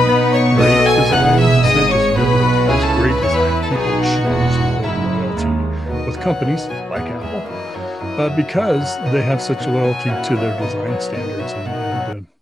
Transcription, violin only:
Already playing: B4
0.34 C#5
0.60 D#5
0.86 G#5
1.12 F#5
1.38 E5
1.64 D#5
1.91 C#5
2.17 B4
2.69 G#4
2.82 A4
3.09 B4
3.23 C#5
3.36 B4
3.63 A4
3.76 G#4
4.03 F#4
4.30 F#4
4.84 E4
5.91 D#5
6.17 F#5
6.70 G#5
6.96 F#5
7.23 E5
7.49 D#5
7.74 C#5
8.02 D#5
8.28 E5
8.54 F#5
9.06 D#5
9.31 F#5
9.84 G#5
10.10 F#5
10.36 E5
10.62 D#5
10.88 C#5
11.14 D#5
11.39 E5
11.66 F#5

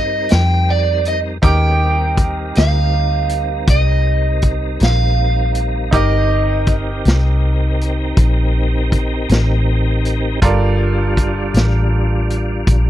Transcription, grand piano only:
Already playing: D#4 G4 A#4 D6
1.42 D#4 G4 A#4 D6
5.91 D#4 G4 A#4 D6
10.42 F4 A4 A#4 D5

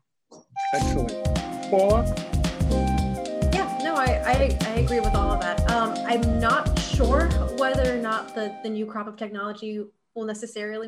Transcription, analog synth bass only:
0.82 F1
1.26 F1
1.90 F1
2.33 G1
2.44 G#1
2.61 G#1
2.71 C2
3.42 C2
4.34 C2
4.77 C3
5.04 E1
5.15 F1
5.58 F1
6.23 F1
6.66 G1
6.77 G#1
6.94 G#1
7.04 C2
7.75 C2

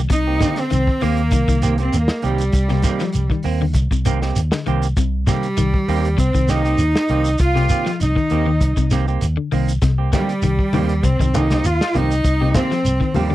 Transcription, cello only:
0.12 D#4
0.60 C4
1.04 A#3
1.82 C4
1.97 A#3
2.27 G3
5.29 G3
6.21 C4
6.50 D#4
7.42 F4
8.03 D#4
10.16 G3
11.05 C4
11.35 D#4
11.66 F4
11.96 D#4
12.56 C4
13.16 G3

